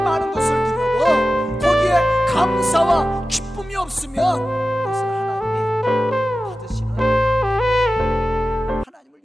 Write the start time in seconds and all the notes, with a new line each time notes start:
Already playing: A1 B3 E4 G4 A4 D5
0.21 muted upright bass stroke
0.35 E1 A3 D4 G4 A4 C5
0.77 B4
1.05 A3 D4 G4 C5
1.33 A1
1.48 A#1
1.61 A1 B3 E4 A4 D5
1.65 D5
1.92 C5
2.32 G3 C4 F#4 B4
2.76 G4
2.90 E1 A3 D4 G4 C5
4.16 A1 C4 F#4 C5 E5
4.33 B4
4.46 C5
4.86 G4
5.41 A1 A4
5.83 A3 D4 B4 C5
5.87 G4
6.11 C5
6.70 A1
6.97 A3 D4 G4 C5
7.44 G4
7.60 B4
7.88 A4
7.96 E1 A3 D4 G4 C5
8.68 A3 D4 G4 C5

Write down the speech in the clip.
많은 것을 드려도 거기에 감사와 기쁨이 없으면 그것은 하나님이 받으시는 예물이 아니에요. 하나님을